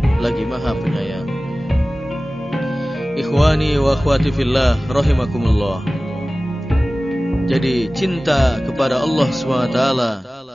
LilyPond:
<<
  \new Staff \with { instrumentName = "Electric slide guitar" } { \time 4/4 \key bes \minor \tempo 4 = 72 bes'2 des''4 c''8 bes'8 | aes'4. r2 r8 | bes'2 des''4 c''4 | }
  \new Staff \with { instrumentName = "Clean electric guitar" } { \time 4/4 \key bes \minor des'4 r8 c'8 ees'8 f'8 des'8 ees'8 | f'4 r8 c'8 ees'8 f'8 des'8 ees'8 | des'4 r8 c'8 ees'8 f'8 des'8 ees'8 | }
  \new Staff \with { instrumentName = "Ambient pad" } { \time 4/4 \key bes \minor << { <des bes f'>1 | <aes aes'>1 | <des bes f'>1 | } \\ { f1~ | f1~ | f1 | } >> }
  \new Staff \with { instrumentName = "Analog synth bass" } { \clef bass \time 4/4 \key bes \minor bes,,8. bes,,2.~ bes,,16 | aes,,8. aes,,2.~ aes,,16 | bes,,8. bes,,2.~ bes,,16 | }
  \new DrumStaff \with { instrumentName = "Drums" } \drummode { \time 4/4 <cymc hh bd>8 hh8 <hh sn>8 hh8 <hh bd>8 hh8 <hh sn>8 hh8 | <hh bd>8 hh8 <hh sn>8 <hh bd>8 <hh bd>8 <hh bd>8 <hh sn>8 hh8 | <hh bd>8 hh8 <hh sn>8 hh8 <hh bd>8 hh8 <hh sn>8 hh8 | }
>>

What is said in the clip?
lagi Maha Penyayang. Ikhwani wa akhwati fillah rahimakumullah. Jadi cinta kepada Allah taala